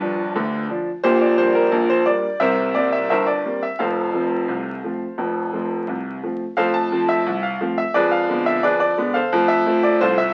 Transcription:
0.00 0.36 G1 medium
0.00 0.37 G2 medium
0.00 0.20 F3 medium
0.00 0.20 D4 medium
0.00 0.66 F4 medium
0.00 0.66 G4 medium
0.00 0.69 B4 medium
0.36 0.64 D2 medium
0.36 0.64 D3 medium
0.69 0.88 F3 medium
0.69 0.89 D4 medium
1.03 1.33 A#1 medium
1.03 1.33 A#2 loud
1.03 1.20 G4 medium
1.03 1.21 C5 loud
1.21 1.38 D5 medium
1.38 1.57 G3 medium
1.38 1.57 A#3 medium
1.38 1.57 D4 medium
1.38 1.55 C5 loud
1.55 1.89 A#4 medium
1.72 2.01 A#1 medium
1.72 2.01 A#2 medium
1.90 2.06 C5 loud
2.06 2.25 G3 medium
2.06 2.26 A#3 medium
2.06 2.26 D4 medium
2.06 2.40 D5 loud
2.40 2.70 C2 medium
2.40 2.70 C3 medium
2.40 2.73 A#4 medium
2.40 2.73 C5 medium
2.40 2.75 E5 loud
2.75 2.94 G3 soft
2.75 2.94 A#3 medium
2.75 2.94 C4 medium
2.75 2.92 D5 medium
2.92 3.09 E5 medium
3.10 3.39 G1 medium
3.10 3.39 G2 medium
3.10 3.26 A#4 medium
3.10 3.27 C5 medium
3.10 3.27 E5 medium
3.27 3.61 D5 medium
3.45 3.64 G3 soft
3.45 3.64 A#3 soft
3.45 3.64 C4 soft
3.63 3.79 E5 medium
3.79 4.09 F1 medium
3.79 4.09 F2 medium
3.79 5.84 A4 medium
3.79 5.84 C5 medium
3.79 5.87 F5 medium
4.14 4.33 F3 soft
4.14 4.33 A3 soft
4.14 4.33 C4 soft
4.48 4.78 C2 medium
4.48 4.78 C3 medium
4.84 5.03 F3 soft
4.84 5.03 A3 soft
4.84 5.03 C4 soft
5.18 5.47 F1 medium
5.18 5.47 F2 medium
5.53 5.72 F3 soft
5.53 5.72 A3 soft
5.53 5.73 C4 soft
5.87 6.17 C2 medium
5.87 6.17 C3 medium
6.23 6.42 F3 soft
6.23 6.42 A3 soft
6.23 6.42 C4 soft
6.57 6.86 F2 medium
6.57 6.77 A3 medium
6.57 6.73 A4 medium
6.57 6.73 C5 medium
6.57 6.74 F5 loud
6.74 7.08 A5 loud
6.92 7.11 F3 medium
6.92 7.11 A3 medium
6.92 7.11 C4 medium
7.09 7.43 E5 loud
7.26 7.55 C2 medium
7.43 7.77 F5 medium
7.61 7.79 F3 medium
7.61 7.80 A3 medium
7.61 7.80 C4 medium
7.78 7.95 E5 medium
7.94 8.24 F2 loud
7.94 8.15 G#3 medium
7.94 8.11 G#4 medium
7.94 8.11 B4 medium
7.94 8.12 D5 loud
8.11 8.46 F5 loud
8.29 8.48 D3 medium
8.29 8.48 G#3 medium
8.29 8.49 B3 medium
8.46 8.63 E5 loud
8.63 8.93 F2 medium
8.63 8.80 G#4 medium
8.63 8.80 B4 medium
8.63 8.78 D5 loud
8.80 9.15 D5 loud
8.98 9.17 D3 medium
8.98 9.17 G#3 medium
8.98 9.17 B3 medium
9.14 9.47 A4 medium
9.14 9.47 C5 medium
9.14 9.49 F5 loud
9.32 9.61 F2 loud
9.32 9.52 A3 medium
9.48 9.83 E5 loud
9.66 9.85 F3 medium
9.66 9.85 A3 medium
9.66 9.86 C4 medium
9.83 10.01 D5 loud
10.01 10.30 C2 loud
10.01 10.17 F4 medium
10.01 10.17 A4 medium
10.01 10.18 C5 loud
10.18 10.33 E5 loud

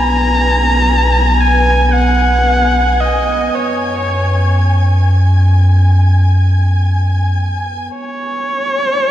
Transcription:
0.00 3.50 B1 medium
0.00 8.05 B3 medium
0.00 8.04 B4 medium
0.00 7.93 G#5 medium
0.00 1.42 A#5 loud
0.00 7.94 G#6 medium
1.41 1.94 G#5 loud
1.93 3.02 F#5 medium
3.01 3.57 D#5 medium
3.55 7.89 F#2 medium
3.55 4.64 C#5 medium
7.94 9.11 C#5 medium
7.94 9.11 G#5 medium
7.94 9.11 G#6 medium

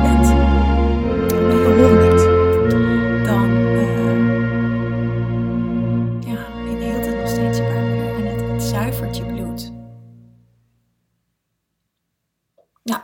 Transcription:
0.00 1.03 C#2 medium
0.00 1.04 C#2 medium
0.00 1.03 A#3 medium
0.00 0.72 C#4 medium
0.00 1.03 F4 medium
0.00 0.53 C#5 medium
0.00 1.04 F5 medium
0.53 1.06 A#4 medium
1.07 2.66 F1 medium
1.07 2.67 F2 medium
1.07 2.66 C4 medium
1.07 2.63 F4 medium
1.07 2.67 A4 medium
1.07 2.66 C5 soft
1.07 2.66 D#5 soft
2.65 5.96 A#1 soft
2.65 5.96 A#2 soft
2.65 5.96 A#3 soft
2.65 5.96 F4 soft
2.65 5.64 A#4 medium
2.65 5.28 C#5 soft
2.65 5.96 C#5 soft
6.27 9.33 A#1 soft
6.27 9.33 A#2 soft
6.27 9.32 A#3 soft
6.27 9.33 A#4 medium
6.27 9.32 C#5 soft
6.27 9.33 F5 soft

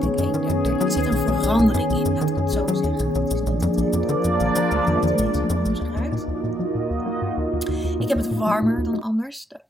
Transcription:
0.00 0.09 B1 medium
0.00 3.27 D#3 medium
0.00 3.27 B3 medium
0.00 3.27 C#4 medium
0.00 5.77 G#4 medium
0.00 3.27 C#5 medium
0.00 high tom medium
0.00 cabasa soft
0.18 0.28 F#2 medium
0.18 cabasa medium
0.34 0.40 D#3 medium
0.34 cabasa soft
0.49 0.64 F#2 medium
0.49 cabasa medium
0.65 0.75 B1 medium
0.65 cabasa soft
0.81 0.96 F#3 medium
0.81 cabasa medium
0.96 1.07 D#2 medium
0.96 cabasa soft
1.12 1.22 B1 medium
1.12 cabasa medium
1.28 1.38 B1 medium
1.28 cabasa soft
1.43 1.58 B1 medium
1.43 cabasa medium
1.59 1.74 B1 loud
1.59 cabasa soft
1.74 1.81 F#2 loud
1.74 cabasa medium
1.90 1.96 B1 medium
1.90 cabasa soft
2.05 2.16 F#2 medium
2.05 cabasa medium
2.21 2.27 D#3 medium
2.21 cabasa soft
2.37 2.52 F#2 medium
2.53 2.63 B1 medium
2.53 cabasa soft
2.68 2.83 F#3 medium
2.68 cabasa medium
2.84 2.94 D#2 medium
2.84 cabasa soft
2.99 3.10 B1 medium
2.99 cabasa medium
3.15 3.25 B1 medium
3.15 cabasa soft
3.31 3.46 A#1 medium
3.31 5.78 F3 medium
3.31 5.78 A#3 medium
3.31 5.78 D4 medium
3.31 5.78 D5 loud
3.31 cabasa medium
3.46 3.61 A#1 loud
3.46 cabasa soft
3.62 3.68 F2 loud
3.62 cabasa medium
3.78 3.84 A#1 medium
3.78 cabasa soft
3.93 4.03 F2 medium
3.93 cabasa medium
4.09 4.15 D3 medium
4.09 cabasa soft
4.24 4.39 F2 medium
4.24 cabasa medium
4.40 4.50 A#1 medium
4.40 high tom medium
4.40 cabasa soft
4.55 4.71 F3 medium
4.55 cabasa medium
4.71 4.82 D2 medium
4.71 cabasa soft
4.87 4.97 F2 medium
4.87 high tom medium
4.87 cabasa soft
5.03 5.13 F2 medium
5.03 high tom medium
5.03 cabasa soft
5.18 5.29 A#1 medium
5.18 cabasa medium
5.34 5.44 D2 medium
5.34 cabasa soft
5.50 5.65 F2 loud
5.50 cabasa medium
5.65 5.76 A#1 medium
5.65 cabasa soft
5.81 5.96 D#2 medium
5.81 9.02 A#3 medium
5.81 9.02 D#4 medium
5.81 9.02 F4 medium
5.81 9.02 F#4 medium
5.81 9.02 D#5 medium
5.96 6.11 D#2 medium
6.12 6.18 A#2 medium
6.28 6.34 D#2 medium
6.43 6.54 A#2 medium
6.59 6.65 F#3 medium
6.75 6.90 A#2 medium
6.90 7.00 D#2 medium
7.06 7.21 A#3 medium
7.22 7.32 G#2 medium
7.37 7.47 D#2 medium
7.53 7.63 D#2 medium
7.68 7.83 D#2 medium
7.84 7.99 D#2 medium
8.00 8.06 A#2 loud
8.16 8.22 D#2 medium
8.31 8.41 A#2 medium
8.46 8.53 F#3 medium
8.62 8.77 A#2 medium
8.78 8.88 D#2 medium
8.93 9.02 A#3 medium

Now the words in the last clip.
denk, hé, hey, er, er, zit een verandering in, laat ik het zo zeggen. Het is niet dat, ik, dat, dat mijn huid ineens heel anders ruikt. Ik heb het warmer dan anders.